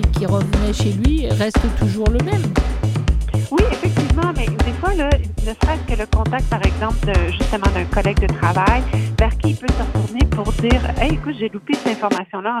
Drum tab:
HH |xxoxxxoxxxoxxxox|xxoxxxoxxxoxxxox|xxoxxxoxxxoxxxox|xxoxxxoxxxoxxxox|
CP |----x-------x---|----x-------x---|----x-------x---|----x---x---x---|
SD |----o-------o---|----o-------oo-o|----o-------o---|----o-----o-o---|
T1 |-o-o------------|-o-o---o-------o|-o-o------------|-o-o---o-------o|
BD |o---o---o---o---|o---o---o---o---|o---o---o---o---|o---o---o---o---|

HH |xxoxxxoxxxoxxxox|xxoxxxox--------|
CP |----x-------x---|----x-----------|
SD |----o-------o---|----o-------oo-o|
T1 |-o-o------------|-o-o---o--------|
BD |o---o---o---o---|o---o-----------|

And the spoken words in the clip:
et qui revenait chez lui reste toujours le même. Oui, effectivement, mais des fois, là, ne serait-ce que le contact, par exemple, de, justement d'un collègue de travail vers qui il peut se retourner pour dire Hey, écoute, j'ai loupé cette information-là en